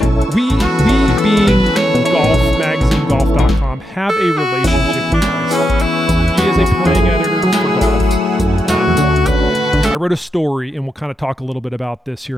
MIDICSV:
0, 0, Header, 1, 7, 480
1, 0, Start_track
1, 0, Tempo, 576923
1, 24, Time_signature, 4, 2, 24, 8
1, 8278, End_track
2, 0, Start_track
2, 0, Title_t, "Analog synth pad"
2, 0, Program_c, 0, 89
2, 0, Note_on_c, 0, 85, 76
2, 27, Note_on_c, 0, 71, 81
2, 28, Note_on_c, 0, 81, 83
2, 28, Note_on_c, 0, 88, 97
2, 2874, Note_off_c, 0, 85, 0
2, 2877, Note_off_c, 0, 71, 0
2, 2877, Note_off_c, 0, 81, 0
2, 2877, Note_off_c, 0, 88, 0
2, 3867, Note_on_c, 0, 71, 90
2, 3867, Note_on_c, 0, 88, 95
2, 3869, Note_on_c, 0, 80, 83
2, 3870, Note_on_c, 0, 85, 79
2, 5766, Note_off_c, 0, 71, 0
2, 5766, Note_off_c, 0, 88, 0
2, 5768, Note_off_c, 0, 85, 0
2, 5787, Note_on_c, 0, 78, 83
2, 5787, Note_on_c, 0, 88, 93
2, 5789, Note_on_c, 0, 57, 85
2, 7433, Note_off_c, 0, 80, 0
2, 7449, Note_off_c, 0, 78, 0
2, 7449, Note_off_c, 0, 88, 0
2, 7464, Note_on_c, 0, 78, 77
2, 7464, Note_on_c, 0, 81, 86
2, 7465, Note_on_c, 0, 85, 75
2, 8278, Note_off_c, 0, 57, 0
2, 8278, Note_off_c, 0, 78, 0
2, 8278, Note_off_c, 0, 81, 0
2, 8278, Note_off_c, 0, 85, 0
2, 8278, End_track
3, 0, Start_track
3, 0, Title_t, "Tenor saxophone"
3, 0, Program_c, 1, 66
3, 515, Note_on_c, 1, 66, 95
3, 983, Note_on_c, 1, 69, 97
3, 995, Note_off_c, 1, 66, 0
3, 1224, Note_on_c, 1, 71, 107
3, 1236, Note_off_c, 1, 69, 0
3, 1468, Note_on_c, 1, 73, 109
3, 1481, Note_off_c, 1, 71, 0
3, 1701, Note_off_c, 1, 73, 0
3, 1706, Note_on_c, 1, 73, 112
3, 2632, Note_off_c, 1, 73, 0
3, 3405, Note_on_c, 1, 69, 114
3, 3643, Note_on_c, 1, 66, 100
3, 3655, Note_off_c, 1, 69, 0
3, 3873, Note_off_c, 1, 66, 0
3, 3887, Note_on_c, 1, 64, 109
3, 4244, Note_off_c, 1, 64, 0
3, 4275, Note_on_c, 1, 62, 94
3, 4599, Note_on_c, 1, 61, 90
3, 4611, Note_off_c, 1, 62, 0
3, 4835, Note_on_c, 1, 64, 106
3, 4848, Note_off_c, 1, 61, 0
3, 5310, Note_off_c, 1, 64, 0
3, 5315, Note_on_c, 1, 66, 102
3, 5678, Note_off_c, 1, 66, 0
3, 5711, Note_on_c, 1, 68, 107
3, 6976, Note_off_c, 1, 68, 0
3, 7234, Note_on_c, 1, 66, 109
3, 7714, Note_on_c, 1, 71, 127
3, 7726, Note_off_c, 1, 66, 0
3, 8190, Note_on_c, 1, 69, 119
3, 8203, Note_off_c, 1, 71, 0
3, 8278, Note_off_c, 1, 69, 0
3, 8278, End_track
4, 0, Start_track
4, 0, Title_t, "Tonewheel organ"
4, 0, Program_c, 2, 16
4, 23, Note_on_c, 2, 61, 99
4, 24, Note_on_c, 2, 64, 90
4, 27, Note_on_c, 2, 69, 110
4, 250, Note_off_c, 2, 61, 0
4, 250, Note_off_c, 2, 64, 0
4, 252, Note_off_c, 2, 69, 0
4, 741, Note_on_c, 2, 61, 76
4, 743, Note_on_c, 2, 64, 65
4, 745, Note_on_c, 2, 69, 77
4, 879, Note_off_c, 2, 61, 0
4, 880, Note_off_c, 2, 64, 0
4, 881, Note_off_c, 2, 69, 0
4, 1137, Note_on_c, 2, 61, 69
4, 1141, Note_on_c, 2, 64, 67
4, 1143, Note_on_c, 2, 69, 76
4, 1212, Note_off_c, 2, 61, 0
4, 1214, Note_off_c, 2, 64, 0
4, 1215, Note_off_c, 2, 69, 0
4, 1698, Note_on_c, 2, 61, 85
4, 1701, Note_on_c, 2, 64, 76
4, 1703, Note_on_c, 2, 69, 92
4, 1837, Note_off_c, 2, 61, 0
4, 1839, Note_off_c, 2, 64, 0
4, 1840, Note_off_c, 2, 69, 0
4, 1939, Note_on_c, 2, 61, 94
4, 1940, Note_on_c, 2, 64, 94
4, 1944, Note_on_c, 2, 69, 116
4, 2168, Note_off_c, 2, 61, 0
4, 2168, Note_off_c, 2, 64, 0
4, 2170, Note_off_c, 2, 69, 0
4, 2658, Note_on_c, 2, 61, 73
4, 2660, Note_on_c, 2, 64, 73
4, 2665, Note_on_c, 2, 69, 86
4, 2797, Note_off_c, 2, 61, 0
4, 2798, Note_off_c, 2, 64, 0
4, 2801, Note_off_c, 2, 69, 0
4, 3859, Note_on_c, 2, 61, 99
4, 3861, Note_on_c, 2, 64, 93
4, 3863, Note_on_c, 2, 68, 112
4, 4088, Note_off_c, 2, 61, 0
4, 4089, Note_off_c, 2, 64, 0
4, 4090, Note_off_c, 2, 68, 0
4, 4580, Note_on_c, 2, 61, 78
4, 4583, Note_on_c, 2, 64, 72
4, 4586, Note_on_c, 2, 68, 81
4, 4718, Note_off_c, 2, 61, 0
4, 4720, Note_off_c, 2, 64, 0
4, 4721, Note_off_c, 2, 68, 0
4, 5061, Note_on_c, 2, 61, 77
4, 5063, Note_on_c, 2, 64, 70
4, 5068, Note_on_c, 2, 68, 84
4, 5199, Note_off_c, 2, 61, 0
4, 5200, Note_off_c, 2, 64, 0
4, 5202, Note_off_c, 2, 68, 0
4, 5458, Note_on_c, 2, 61, 76
4, 5460, Note_on_c, 2, 64, 73
4, 5461, Note_on_c, 2, 68, 93
4, 5533, Note_off_c, 2, 61, 0
4, 5534, Note_off_c, 2, 64, 0
4, 5535, Note_off_c, 2, 68, 0
4, 5694, Note_on_c, 2, 61, 71
4, 5698, Note_on_c, 2, 64, 72
4, 5700, Note_on_c, 2, 68, 81
4, 5771, Note_off_c, 2, 61, 0
4, 5773, Note_off_c, 2, 64, 0
4, 5774, Note_off_c, 2, 68, 0
4, 5781, Note_on_c, 2, 57, 98
4, 5784, Note_on_c, 2, 64, 95
4, 5787, Note_on_c, 2, 68, 106
4, 6009, Note_off_c, 2, 57, 0
4, 6010, Note_off_c, 2, 64, 0
4, 6012, Note_off_c, 2, 68, 0
4, 6502, Note_on_c, 2, 57, 79
4, 6504, Note_on_c, 2, 64, 66
4, 6509, Note_on_c, 2, 68, 87
4, 6639, Note_off_c, 2, 57, 0
4, 6640, Note_off_c, 2, 64, 0
4, 6642, Note_off_c, 2, 68, 0
4, 6982, Note_on_c, 2, 57, 78
4, 6984, Note_on_c, 2, 64, 69
4, 6986, Note_on_c, 2, 68, 80
4, 7119, Note_off_c, 2, 57, 0
4, 7120, Note_off_c, 2, 64, 0
4, 7121, Note_off_c, 2, 68, 0
4, 7460, Note_on_c, 2, 61, 80
4, 7464, Note_on_c, 2, 62, 68
4, 7464, Note_on_c, 2, 66, 90
4, 7598, Note_off_c, 2, 61, 0
4, 7600, Note_off_c, 2, 62, 0
4, 7600, Note_off_c, 2, 66, 0
4, 7700, Note_on_c, 2, 61, 99
4, 7702, Note_on_c, 2, 62, 89
4, 7705, Note_on_c, 2, 66, 110
4, 7928, Note_off_c, 2, 61, 0
4, 7929, Note_off_c, 2, 62, 0
4, 7931, Note_off_c, 2, 66, 0
4, 8278, End_track
5, 0, Start_track
5, 0, Title_t, "Tine electric piano"
5, 0, Program_c, 3, 4
5, 0, Control_c, 3, 64, 127
5, 35, Control_c, 3, 64, 0
5, 185, Control_c, 3, 64, 127
5, 418, Note_on_c, 3, 52, 85
5, 419, Note_on_c, 3, 59, 74
5, 425, Note_on_c, 3, 61, 78
5, 428, Note_on_c, 3, 69, 89
5, 865, Note_off_c, 3, 52, 0
5, 866, Note_off_c, 3, 59, 0
5, 869, Note_off_c, 3, 61, 0
5, 870, Note_off_c, 3, 69, 0
5, 904, Note_on_c, 3, 52, 78
5, 906, Note_on_c, 3, 59, 78
5, 910, Note_on_c, 3, 61, 72
5, 914, Note_on_c, 3, 69, 87
5, 1348, Note_off_c, 3, 52, 0
5, 1350, Note_off_c, 3, 59, 0
5, 1352, Note_off_c, 3, 61, 0
5, 1353, Note_off_c, 3, 69, 0
5, 1377, Note_on_c, 3, 52, 73
5, 1382, Note_on_c, 3, 59, 61
5, 1387, Note_on_c, 3, 61, 64
5, 1391, Note_on_c, 3, 68, 61
5, 1423, Note_off_c, 3, 68, 0
5, 1444, Note_on_c, 3, 69, 78
5, 1825, Note_off_c, 3, 52, 0
5, 1827, Note_off_c, 3, 59, 0
5, 1830, Note_off_c, 3, 61, 0
5, 1858, Note_off_c, 3, 69, 0
5, 1860, Note_on_c, 3, 52, 77
5, 1863, Note_on_c, 3, 59, 76
5, 1866, Note_on_c, 3, 61, 74
5, 1868, Note_on_c, 3, 63, 87
5, 2306, Note_off_c, 3, 52, 0
5, 2308, Note_off_c, 3, 59, 0
5, 2309, Note_off_c, 3, 61, 0
5, 2311, Note_off_c, 3, 63, 0
5, 2336, Note_on_c, 3, 52, 84
5, 2341, Note_on_c, 3, 59, 78
5, 2345, Note_on_c, 3, 61, 77
5, 2350, Note_on_c, 3, 69, 95
5, 2784, Note_off_c, 3, 52, 0
5, 2787, Note_off_c, 3, 59, 0
5, 2789, Note_off_c, 3, 61, 0
5, 2791, Note_off_c, 3, 69, 0
5, 2820, Note_on_c, 3, 52, 90
5, 2822, Note_on_c, 3, 59, 77
5, 2825, Note_on_c, 3, 61, 76
5, 2828, Note_on_c, 3, 69, 94
5, 2905, Note_off_c, 3, 52, 0
5, 2905, Note_off_c, 3, 59, 0
5, 2907, Note_off_c, 3, 61, 0
5, 2908, Note_off_c, 3, 69, 0
5, 2912, Control_c, 3, 64, 0
5, 3867, Note_on_c, 3, 52, 73
5, 3870, Note_on_c, 3, 59, 71
5, 3873, Note_on_c, 3, 61, 68
5, 3877, Note_on_c, 3, 68, 85
5, 3997, Control_c, 3, 64, 127
5, 4327, Note_off_c, 3, 52, 0
5, 4329, Note_off_c, 3, 59, 0
5, 4330, Note_off_c, 3, 61, 0
5, 4332, Note_off_c, 3, 68, 0
5, 4347, Note_on_c, 3, 52, 85
5, 4351, Note_on_c, 3, 59, 79
5, 4354, Note_on_c, 3, 61, 81
5, 4358, Note_on_c, 3, 64, 92
5, 4576, Note_off_c, 3, 52, 0
5, 4579, Note_off_c, 3, 59, 0
5, 4580, Note_off_c, 3, 61, 0
5, 4582, Note_off_c, 3, 64, 0
5, 4587, Note_on_c, 3, 52, 68
5, 4588, Note_on_c, 3, 59, 65
5, 4594, Note_on_c, 3, 61, 73
5, 4597, Note_on_c, 3, 68, 85
5, 5278, Note_off_c, 3, 52, 0
5, 5279, Note_off_c, 3, 59, 0
5, 5282, Note_off_c, 3, 61, 0
5, 5283, Note_off_c, 3, 68, 0
5, 5306, Note_on_c, 3, 52, 80
5, 5309, Note_on_c, 3, 59, 64
5, 5313, Note_on_c, 3, 61, 71
5, 5315, Note_on_c, 3, 68, 80
5, 5767, Note_off_c, 3, 52, 0
5, 5769, Note_off_c, 3, 59, 0
5, 5771, Note_off_c, 3, 61, 0
5, 5771, Note_off_c, 3, 68, 0
5, 5787, Note_on_c, 3, 54, 81
5, 5792, Note_on_c, 3, 57, 70
5, 5794, Note_on_c, 3, 64, 69
5, 5795, Control_c, 3, 64, 0
5, 5796, Note_on_c, 3, 68, 81
5, 5941, Control_c, 3, 64, 127
5, 6247, Note_off_c, 3, 54, 0
5, 6250, Note_off_c, 3, 57, 0
5, 6251, Note_off_c, 3, 64, 0
5, 6252, Note_off_c, 3, 68, 0
5, 6268, Note_on_c, 3, 54, 96
5, 6272, Note_on_c, 3, 57, 94
5, 6273, Note_on_c, 3, 64, 98
5, 6277, Note_on_c, 3, 68, 107
5, 6494, Note_off_c, 3, 54, 0
5, 6499, Note_off_c, 3, 57, 0
5, 6500, Note_off_c, 3, 64, 0
5, 6501, Note_off_c, 3, 68, 0
5, 6504, Note_on_c, 3, 54, 93
5, 6508, Note_on_c, 3, 57, 84
5, 6511, Note_on_c, 3, 64, 77
5, 6516, Note_on_c, 3, 68, 93
5, 7197, Note_off_c, 3, 54, 0
5, 7199, Note_off_c, 3, 57, 0
5, 7200, Note_off_c, 3, 64, 0
5, 7203, Note_off_c, 3, 68, 0
5, 7224, Note_on_c, 3, 54, 70
5, 7226, Note_on_c, 3, 57, 71
5, 7230, Note_on_c, 3, 64, 70
5, 7233, Note_on_c, 3, 71, 83
5, 7456, Note_off_c, 3, 57, 0
5, 7464, Note_off_c, 3, 54, 0
5, 7464, Note_on_c, 3, 50, 83
5, 7466, Note_on_c, 3, 57, 74
5, 7467, Note_off_c, 3, 64, 0
5, 7468, Note_off_c, 3, 71, 0
5, 7469, Note_on_c, 3, 61, 68
5, 7471, Note_on_c, 3, 66, 93
5, 7476, Control_c, 3, 64, 0
5, 7603, Control_c, 3, 64, 127
5, 8157, Note_off_c, 3, 50, 0
5, 8158, Note_off_c, 3, 57, 0
5, 8159, Note_off_c, 3, 61, 0
5, 8160, Note_off_c, 3, 66, 0
5, 8184, Note_on_c, 3, 50, 85
5, 8188, Note_on_c, 3, 57, 84
5, 8190, Note_on_c, 3, 61, 84
5, 8193, Note_on_c, 3, 68, 103
5, 8278, Note_off_c, 3, 50, 0
5, 8278, Note_off_c, 3, 57, 0
5, 8278, Note_off_c, 3, 61, 0
5, 8278, Note_off_c, 3, 68, 0
5, 8278, End_track
6, 0, Start_track
6, 0, Title_t, "FM bass"
6, 0, Program_c, 4, 39
6, 24, Note_on_c, 4, 35, 117
6, 199, Note_off_c, 4, 35, 0
6, 421, Note_on_c, 4, 33, 79
6, 482, Note_off_c, 4, 33, 0
6, 505, Note_on_c, 4, 37, 48
6, 567, Note_off_c, 4, 37, 0
6, 661, Note_on_c, 4, 37, 89
6, 722, Note_off_c, 4, 37, 0
6, 899, Note_on_c, 4, 35, 87
6, 961, Note_off_c, 4, 35, 0
6, 1141, Note_on_c, 4, 35, 53
6, 1175, Note_off_c, 4, 35, 0
6, 1228, Note_on_c, 4, 35, 92
6, 1340, Note_off_c, 4, 35, 0
6, 1617, Note_on_c, 4, 47, 97
6, 1679, Note_off_c, 4, 47, 0
6, 1859, Note_on_c, 4, 33, 99
6, 1921, Note_off_c, 4, 33, 0
6, 1947, Note_on_c, 4, 35, 111
6, 2120, Note_off_c, 4, 35, 0
6, 2340, Note_on_c, 4, 35, 92
6, 2401, Note_off_c, 4, 35, 0
6, 2581, Note_on_c, 4, 33, 92
6, 2642, Note_off_c, 4, 33, 0
6, 2819, Note_on_c, 4, 35, 89
6, 2881, Note_off_c, 4, 35, 0
6, 3865, Note_on_c, 4, 40, 119
6, 3978, Note_off_c, 4, 40, 0
6, 4108, Note_on_c, 4, 52, 51
6, 4169, Note_off_c, 4, 52, 0
6, 4263, Note_on_c, 4, 52, 88
6, 4323, Note_off_c, 4, 52, 0
6, 5068, Note_on_c, 4, 40, 102
6, 5241, Note_off_c, 4, 40, 0
6, 5310, Note_on_c, 4, 40, 53
6, 5371, Note_off_c, 4, 40, 0
6, 5458, Note_on_c, 4, 40, 89
6, 5520, Note_off_c, 4, 40, 0
6, 5706, Note_on_c, 4, 40, 87
6, 5765, Note_off_c, 4, 40, 0
6, 5785, Note_on_c, 4, 42, 108
6, 5897, Note_off_c, 4, 42, 0
6, 6028, Note_on_c, 4, 54, 53
6, 6089, Note_off_c, 4, 54, 0
6, 6185, Note_on_c, 4, 54, 90
6, 6244, Note_off_c, 4, 54, 0
6, 6986, Note_on_c, 4, 42, 101
6, 7160, Note_off_c, 4, 42, 0
6, 7229, Note_on_c, 4, 40, 49
6, 7290, Note_off_c, 4, 40, 0
6, 7385, Note_on_c, 4, 40, 83
6, 7445, Note_off_c, 4, 40, 0
6, 7470, Note_on_c, 4, 38, 114
6, 7755, Note_off_c, 4, 38, 0
6, 7949, Note_on_c, 4, 50, 48
6, 8010, Note_off_c, 4, 50, 0
6, 8100, Note_on_c, 4, 50, 89
6, 8161, Note_off_c, 4, 50, 0
6, 8278, End_track
7, 0, Start_track
7, 0, Title_t, "Drums"
7, 23, Note_on_c, 9, 36, 127
7, 24, Note_on_c, 9, 42, 75
7, 106, Note_off_c, 9, 36, 0
7, 107, Note_off_c, 9, 42, 0
7, 179, Note_on_c, 9, 42, 53
7, 262, Note_off_c, 9, 42, 0
7, 263, Note_on_c, 9, 42, 71
7, 346, Note_off_c, 9, 42, 0
7, 416, Note_on_c, 9, 42, 58
7, 418, Note_on_c, 9, 36, 101
7, 499, Note_off_c, 9, 42, 0
7, 501, Note_off_c, 9, 36, 0
7, 501, Note_on_c, 9, 38, 114
7, 501, Note_on_c, 9, 42, 72
7, 584, Note_off_c, 9, 38, 0
7, 584, Note_off_c, 9, 42, 0
7, 655, Note_on_c, 9, 42, 64
7, 738, Note_off_c, 9, 42, 0
7, 741, Note_on_c, 9, 36, 101
7, 742, Note_on_c, 9, 42, 76
7, 824, Note_off_c, 9, 36, 0
7, 825, Note_off_c, 9, 42, 0
7, 899, Note_on_c, 9, 42, 58
7, 982, Note_off_c, 9, 42, 0
7, 984, Note_on_c, 9, 42, 66
7, 1067, Note_off_c, 9, 42, 0
7, 1140, Note_on_c, 9, 42, 62
7, 1223, Note_off_c, 9, 42, 0
7, 1225, Note_on_c, 9, 36, 93
7, 1226, Note_on_c, 9, 38, 64
7, 1228, Note_on_c, 9, 42, 67
7, 1308, Note_off_c, 9, 36, 0
7, 1309, Note_off_c, 9, 38, 0
7, 1311, Note_off_c, 9, 42, 0
7, 1383, Note_on_c, 9, 42, 46
7, 1465, Note_off_c, 9, 42, 0
7, 1465, Note_on_c, 9, 42, 73
7, 1466, Note_on_c, 9, 38, 112
7, 1548, Note_off_c, 9, 42, 0
7, 1550, Note_off_c, 9, 38, 0
7, 1624, Note_on_c, 9, 42, 57
7, 1707, Note_off_c, 9, 42, 0
7, 1709, Note_on_c, 9, 42, 71
7, 1793, Note_off_c, 9, 42, 0
7, 1865, Note_on_c, 9, 42, 51
7, 1944, Note_on_c, 9, 36, 124
7, 1948, Note_off_c, 9, 42, 0
7, 1948, Note_on_c, 9, 42, 74
7, 2027, Note_off_c, 9, 36, 0
7, 2031, Note_off_c, 9, 42, 0
7, 2104, Note_on_c, 9, 42, 49
7, 2187, Note_off_c, 9, 42, 0
7, 2187, Note_on_c, 9, 42, 72
7, 2270, Note_off_c, 9, 42, 0
7, 2339, Note_on_c, 9, 36, 102
7, 2340, Note_on_c, 9, 42, 58
7, 2423, Note_off_c, 9, 36, 0
7, 2423, Note_off_c, 9, 42, 0
7, 2423, Note_on_c, 9, 38, 119
7, 2424, Note_on_c, 9, 42, 74
7, 2507, Note_off_c, 9, 38, 0
7, 2507, Note_off_c, 9, 42, 0
7, 2577, Note_on_c, 9, 42, 64
7, 2660, Note_off_c, 9, 42, 0
7, 2661, Note_on_c, 9, 36, 97
7, 2661, Note_on_c, 9, 42, 77
7, 2745, Note_off_c, 9, 36, 0
7, 2745, Note_off_c, 9, 42, 0
7, 2818, Note_on_c, 9, 36, 113
7, 2818, Note_on_c, 9, 42, 61
7, 2901, Note_off_c, 9, 36, 0
7, 2901, Note_off_c, 9, 42, 0
7, 2902, Note_on_c, 9, 36, 102
7, 2903, Note_on_c, 9, 38, 89
7, 2985, Note_off_c, 9, 36, 0
7, 2986, Note_off_c, 9, 38, 0
7, 3863, Note_on_c, 9, 36, 127
7, 3863, Note_on_c, 9, 42, 70
7, 3863, Note_on_c, 9, 49, 103
7, 3863, Note_on_c, 9, 54, 75
7, 3946, Note_off_c, 9, 36, 0
7, 3946, Note_off_c, 9, 42, 0
7, 3946, Note_off_c, 9, 49, 0
7, 3946, Note_off_c, 9, 54, 0
7, 4105, Note_on_c, 9, 42, 75
7, 4188, Note_off_c, 9, 42, 0
7, 4259, Note_on_c, 9, 42, 62
7, 4260, Note_on_c, 9, 36, 97
7, 4342, Note_off_c, 9, 42, 0
7, 4343, Note_off_c, 9, 36, 0
7, 4343, Note_on_c, 9, 38, 120
7, 4343, Note_on_c, 9, 42, 73
7, 4343, Note_on_c, 9, 54, 94
7, 4426, Note_off_c, 9, 38, 0
7, 4426, Note_off_c, 9, 54, 0
7, 4427, Note_off_c, 9, 42, 0
7, 4583, Note_on_c, 9, 46, 77
7, 4584, Note_on_c, 9, 54, 67
7, 4666, Note_off_c, 9, 46, 0
7, 4668, Note_off_c, 9, 54, 0
7, 4739, Note_on_c, 9, 36, 109
7, 4740, Note_on_c, 9, 42, 58
7, 4821, Note_on_c, 9, 54, 65
7, 4822, Note_off_c, 9, 36, 0
7, 4823, Note_off_c, 9, 42, 0
7, 4823, Note_on_c, 9, 42, 70
7, 4905, Note_off_c, 9, 54, 0
7, 4906, Note_off_c, 9, 42, 0
7, 5065, Note_on_c, 9, 36, 89
7, 5066, Note_on_c, 9, 42, 75
7, 5066, Note_on_c, 9, 54, 74
7, 5148, Note_off_c, 9, 36, 0
7, 5149, Note_off_c, 9, 42, 0
7, 5150, Note_off_c, 9, 54, 0
7, 5223, Note_on_c, 9, 42, 49
7, 5304, Note_off_c, 9, 42, 0
7, 5304, Note_on_c, 9, 42, 71
7, 5305, Note_on_c, 9, 38, 108
7, 5305, Note_on_c, 9, 54, 103
7, 5387, Note_off_c, 9, 42, 0
7, 5388, Note_off_c, 9, 38, 0
7, 5388, Note_off_c, 9, 54, 0
7, 5457, Note_on_c, 9, 36, 98
7, 5540, Note_off_c, 9, 36, 0
7, 5541, Note_on_c, 9, 54, 66
7, 5544, Note_on_c, 9, 42, 71
7, 5625, Note_off_c, 9, 54, 0
7, 5627, Note_off_c, 9, 42, 0
7, 5702, Note_on_c, 9, 42, 54
7, 5781, Note_off_c, 9, 42, 0
7, 5781, Note_on_c, 9, 42, 76
7, 5781, Note_on_c, 9, 54, 73
7, 5783, Note_on_c, 9, 36, 127
7, 5864, Note_off_c, 9, 42, 0
7, 5864, Note_off_c, 9, 54, 0
7, 5866, Note_off_c, 9, 36, 0
7, 6025, Note_on_c, 9, 42, 71
7, 6108, Note_off_c, 9, 42, 0
7, 6177, Note_on_c, 9, 42, 61
7, 6260, Note_off_c, 9, 42, 0
7, 6261, Note_on_c, 9, 54, 90
7, 6262, Note_on_c, 9, 38, 116
7, 6262, Note_on_c, 9, 42, 75
7, 6344, Note_off_c, 9, 54, 0
7, 6345, Note_off_c, 9, 38, 0
7, 6345, Note_off_c, 9, 42, 0
7, 6500, Note_on_c, 9, 46, 75
7, 6501, Note_on_c, 9, 36, 103
7, 6501, Note_on_c, 9, 54, 65
7, 6583, Note_off_c, 9, 46, 0
7, 6585, Note_off_c, 9, 36, 0
7, 6585, Note_off_c, 9, 54, 0
7, 6656, Note_on_c, 9, 42, 61
7, 6659, Note_on_c, 9, 36, 116
7, 6739, Note_off_c, 9, 42, 0
7, 6742, Note_off_c, 9, 36, 0
7, 6745, Note_on_c, 9, 54, 66
7, 6747, Note_on_c, 9, 42, 73
7, 6828, Note_off_c, 9, 54, 0
7, 6830, Note_off_c, 9, 42, 0
7, 6985, Note_on_c, 9, 36, 87
7, 6986, Note_on_c, 9, 42, 69
7, 6986, Note_on_c, 9, 54, 75
7, 7068, Note_off_c, 9, 36, 0
7, 7070, Note_off_c, 9, 42, 0
7, 7070, Note_off_c, 9, 54, 0
7, 7141, Note_on_c, 9, 42, 46
7, 7223, Note_off_c, 9, 42, 0
7, 7223, Note_on_c, 9, 42, 69
7, 7224, Note_on_c, 9, 38, 109
7, 7224, Note_on_c, 9, 54, 100
7, 7306, Note_off_c, 9, 42, 0
7, 7307, Note_off_c, 9, 38, 0
7, 7307, Note_off_c, 9, 54, 0
7, 7462, Note_on_c, 9, 54, 68
7, 7464, Note_on_c, 9, 42, 68
7, 7545, Note_off_c, 9, 54, 0
7, 7547, Note_off_c, 9, 42, 0
7, 7622, Note_on_c, 9, 42, 53
7, 7704, Note_off_c, 9, 42, 0
7, 7704, Note_on_c, 9, 36, 127
7, 7704, Note_on_c, 9, 42, 75
7, 7704, Note_on_c, 9, 54, 77
7, 7787, Note_off_c, 9, 36, 0
7, 7787, Note_off_c, 9, 42, 0
7, 7787, Note_off_c, 9, 54, 0
7, 7946, Note_on_c, 9, 42, 69
7, 8029, Note_off_c, 9, 42, 0
7, 8097, Note_on_c, 9, 42, 58
7, 8098, Note_on_c, 9, 36, 99
7, 8180, Note_off_c, 9, 42, 0
7, 8180, Note_on_c, 9, 54, 94
7, 8181, Note_off_c, 9, 36, 0
7, 8181, Note_on_c, 9, 38, 116
7, 8181, Note_on_c, 9, 42, 74
7, 8264, Note_off_c, 9, 38, 0
7, 8264, Note_off_c, 9, 54, 0
7, 8265, Note_off_c, 9, 42, 0
7, 8278, End_track
0, 0, End_of_file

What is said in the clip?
we we being golf magazine golf.com have a relationship with Bryson. He is a playing editor for golf. Um, I wrote a story, and we'll kind of talk a little bit about this here